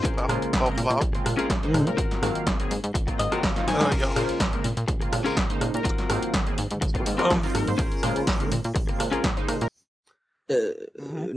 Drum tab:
CC |----------------|----------------|x---------------|----------------|
HH |xxoxxxoxxxoxxxox|xxoxxxoxxxoxoxox|xxoxxxoxxxoxxxox|xxoxxxoxxxoxoxox|
SD |--r-o-----r-o-r-|-or-o------roooo|--r-o-----r-o-r-|-or-o------ro-r-|
BD |o---o---o---o---|o---o---oo--o---|o---o---o---o---|o---o---oo--o---|

CC |----------------|
HH |xxoxxxoxxxoxxxox|
SD |--r-o-----r-o-r-|
BD |o---o---o---o---|